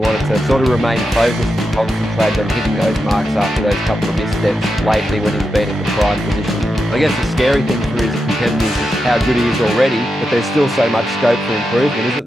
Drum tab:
CC |x-x-x-xx|x-x-x-x-|x-x-x-x-|x-x-x-x-|
SD |--o---o-|--o---o-|--o---o-|--o---o-|
BD |oo-oo--o|-o-oo--o|oo-oo--o|oo-oo--o|

CC |x-x-x-x-|x-x-x-x-|x-x-----|x-x-----|
SD |--o---o-|--o---o-|--o-oooo|--o-oooo|
BD |oo-oo--o|-o-oo--o|oo-oo---|oo--o---|

CC |--------|--------|
SD |--------|--------|
BD |--------|--------|